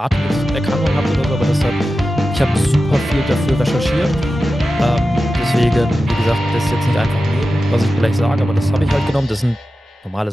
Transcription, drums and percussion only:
0.12 kick, open hi-hat
0.30 snare
0.48 kick, open hi-hat
0.68 snare
0.86 kick, open hi-hat
1.05 snare
1.15 kick
1.24 kick, open hi-hat
1.43 snare
1.61 kick, open hi-hat
1.81 snare
1.99 kick, open hi-hat
2.18 snare
2.37 kick, open hi-hat
2.56 snare
2.65 kick
2.74 kick, open hi-hat
2.93 snare
3.12 kick, open hi-hat
3.31 snare
3.49 kick, open hi-hat
3.67 snare
3.86 kick, open hi-hat
4.05 snare
4.14 kick
4.23 kick, open hi-hat
4.42 snare
4.60 kick, open hi-hat
4.79 snare
4.98 kick, open hi-hat
5.17 snare
5.35 kick, open hi-hat
5.54 snare
5.63 kick
5.72 kick, snare
5.91 snare
6.10 kick, crash
6.29 kick, crash
6.48 crash
6.67 kick, crash
6.86 crash
7.05 kick, crash
7.24 crash
7.43 kick, crash
7.62 crash
7.81 snare
8.00 high tom
8.19 high tom
8.38 mid tom
8.57 mid tom
8.76 floor tom
8.91 kick, snare, crash

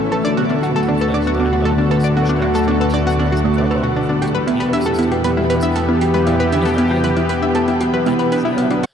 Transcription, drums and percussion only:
4.22 closed hi-hat
4.48 closed hi-hat
4.60 closed hi-hat
4.73 closed hi-hat
4.99 closed hi-hat
5.12 closed hi-hat
5.24 closed hi-hat
5.37 high conga
5.50 closed hi-hat
5.63 closed hi-hat
5.76 closed hi-hat
6.01 closed hi-hat
6.14 closed hi-hat, high conga
6.27 closed hi-hat
6.52 closed hi-hat
6.65 closed hi-hat
6.78 closed hi-hat
7.04 closed hi-hat
7.17 closed hi-hat
7.29 closed hi-hat
7.55 closed hi-hat
7.68 closed hi-hat
7.81 closed hi-hat
8.06 closed hi-hat, high conga
8.19 closed hi-hat
8.32 closed hi-hat
8.58 closed hi-hat
8.71 closed hi-hat

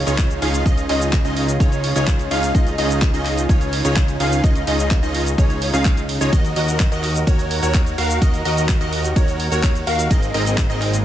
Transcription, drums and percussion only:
0.07 closed hi-hat, cabasa
0.18 kick, clap, closed hi-hat, cabasa
0.30 closed hi-hat, cabasa
0.42 open hi-hat
0.54 closed hi-hat, cabasa
0.66 kick, closed hi-hat, cabasa
0.78 closed hi-hat, cabasa
0.89 open hi-hat
1.02 cabasa
1.13 kick, clap, closed hi-hat, cabasa
1.25 closed hi-hat, cabasa
1.37 open hi-hat
1.48 closed hi-hat, cabasa
1.60 kick, closed hi-hat, cabasa
1.72 closed hi-hat, cabasa
1.84 open hi-hat
1.96 closed hi-hat, cabasa
2.07 kick, clap, closed hi-hat, cabasa
2.19 closed hi-hat, cabasa
2.31 open hi-hat
2.43 closed hi-hat, cabasa
2.55 kick, closed hi-hat, cabasa
2.67 closed hi-hat, cabasa
2.78 open hi-hat
2.90 closed hi-hat, cabasa
3.02 kick, clap, closed hi-hat, cabasa
3.14 closed hi-hat, cabasa
3.25 clap, open hi-hat
3.37 closed hi-hat, cabasa
3.49 kick, closed hi-hat, cabasa
3.61 closed hi-hat, cabasa
3.73 open hi-hat
3.85 closed hi-hat, cabasa
3.96 kick, clap, closed hi-hat, cabasa
4.08 closed hi-hat, cabasa
4.20 open hi-hat
4.32 closed hi-hat, cabasa
4.44 kick, closed hi-hat, cabasa
4.55 closed hi-hat, cabasa
4.67 open hi-hat
4.79 closed hi-hat, cabasa
4.91 kick, clap, closed hi-hat, cabasa
5.03 closed hi-hat, cabasa
5.14 open hi-hat
5.26 closed hi-hat, cabasa
5.38 kick, closed hi-hat, cabasa
5.50 closed hi-hat, cabasa
5.62 open hi-hat
5.74 closed hi-hat, cabasa
5.85 kick, clap, closed hi-hat, cabasa
5.97 closed hi-hat, cabasa
6.09 open hi-hat
6.21 closed hi-hat, cabasa
6.33 kick, closed hi-hat, ride, cabasa
6.45 closed hi-hat, cabasa
6.56 open hi-hat
6.68 closed hi-hat, cabasa
6.80 kick, clap, closed hi-hat, ride, cabasa
6.92 closed hi-hat, cabasa
7.03 clap, open hi-hat
7.15 closed hi-hat, cabasa
7.27 kick, closed hi-hat, ride, cabasa
7.39 closed hi-hat, cabasa
7.51 open hi-hat
7.63 closed hi-hat, cabasa
7.74 kick, clap, closed hi-hat, ride, cabasa
7.86 closed hi-hat, cabasa
7.98 open hi-hat
8.10 closed hi-hat, cabasa
8.22 kick, closed hi-hat, ride, cabasa
8.34 closed hi-hat, cabasa
8.45 open hi-hat
8.57 closed hi-hat, cabasa
8.69 kick, clap, closed hi-hat, ride, cabasa
8.81 closed hi-hat, cabasa
8.93 open hi-hat
9.04 closed hi-hat, cabasa
9.16 kick, closed hi-hat, ride, cabasa
9.28 closed hi-hat, cabasa
9.40 open hi-hat
9.52 closed hi-hat, cabasa
9.63 kick, clap, closed hi-hat, ride, cabasa
9.75 closed hi-hat, cabasa
9.87 open hi-hat
9.99 closed hi-hat, cabasa
10.11 kick, closed hi-hat, ride, cabasa
10.23 closed hi-hat, cabasa
10.34 open hi-hat
10.46 closed hi-hat, cabasa
10.58 kick, clap, closed hi-hat, ride, cabasa
10.70 closed hi-hat, cabasa
10.81 clap, open hi-hat
10.93 closed hi-hat, cabasa

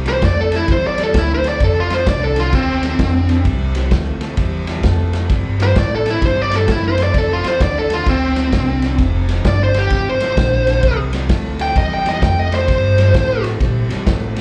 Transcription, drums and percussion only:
0.06 snare, ride
0.22 kick, snare, ride
0.52 snare, ride
0.68 kick, snare, ride
0.98 snare, ride
1.14 kick, snare, ride
1.44 snare, ride
1.60 kick, snare, ride
1.90 snare, ride
2.06 kick, snare, ride
2.36 snare, ride
2.53 kick, snare, ride
2.83 snare, ride
2.99 kick, snare, ride
3.29 snare, ride
3.45 kick, snare, ride
3.75 snare, ride
3.91 kick, snare, ride
4.21 snare, ride
4.37 kick, snare, ride
4.67 snare, ride
4.83 kick, snare, ride
5.13 snare, ride
5.30 kick, snare, ride
5.60 snare, ride
5.76 kick, snare, ride
6.06 snare, ride
6.22 kick, snare, ride
6.51 snare, ride
6.68 kick, snare, ride
6.98 snare, ride
7.14 kick, snare, ride
7.44 snare, ride
7.60 kick, snare, ride
7.90 snare, ride
8.06 kick, snare, ride
8.36 snare, ride
8.52 kick, snare, ride
8.82 snare, ride
8.98 kick, snare, ride
9.29 snare, ride
9.45 kick, snare, ride
9.74 snare, ride
9.90 kick, snare, ride
10.20 snare, ride
10.37 kick, snare, ride
10.67 snare, ride
10.83 kick, snare, ride
11.13 snare, ride
11.29 kick, snare, ride
11.59 snare, ride
11.76 kick, snare, ride
12.06 snare, ride
12.22 kick, snare, ride
12.52 snare, ride
12.68 kick, snare, ride
12.98 snare, ride
13.14 kick, snare, ride
13.44 snare, ride
13.60 kick, snare, ride
13.90 snare, ride
14.07 kick, snare, ride
14.36 snare, ride

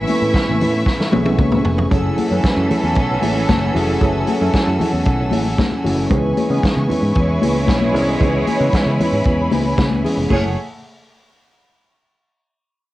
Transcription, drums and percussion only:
0.07 open hi-hat, high conga
0.34 kick, snare, closed hi-hat
0.48 high conga
0.61 open hi-hat, low conga
0.86 kick, snare, muted conga
1.00 snare
1.12 high tom, muted conga, high conga
1.25 high tom
1.38 kick, mid tom, high conga
1.52 mid tom, high conga
1.65 floor tom, low conga
1.78 floor tom
1.91 kick, closed hi-hat, muted conga
2.17 open hi-hat, muted conga, high conga
2.44 kick, snare, closed hi-hat
2.70 open hi-hat, low conga
2.95 kick, closed hi-hat, muted conga
3.22 open hi-hat, high conga
3.49 kick, snare, closed hi-hat, high conga
3.62 high conga
3.74 open hi-hat, muted conga, low conga
4.01 kick, closed hi-hat
4.27 open hi-hat, high conga
4.53 kick, snare, closed hi-hat
4.80 open hi-hat, muted conga, low conga
5.05 kick, closed hi-hat, muted conga
5.31 open hi-hat, muted conga, high conga
5.59 kick, snare, closed hi-hat, muted conga, high conga
5.72 high conga
5.85 open hi-hat, low conga
6.11 kick, closed hi-hat, muted conga
6.37 open hi-hat, muted conga, high conga
6.63 kick, snare, closed hi-hat
6.90 open hi-hat, muted conga, low conga
7.15 kick, closed hi-hat
7.42 open hi-hat, high conga
7.67 kick, snare, closed hi-hat, high conga
7.81 high conga
7.94 open hi-hat, muted conga, low conga
8.21 kick, closed hi-hat
8.47 open hi-hat, muted conga, high conga
8.73 kick, snare, closed hi-hat, muted conga
9.00 open hi-hat, muted conga, low conga
9.24 kick, closed hi-hat, muted conga
9.51 open hi-hat, muted conga, high conga
9.78 kick, snare, closed hi-hat, muted conga, high conga
9.91 high conga
10.04 open hi-hat, muted conga, low conga
10.30 kick, crash, high conga

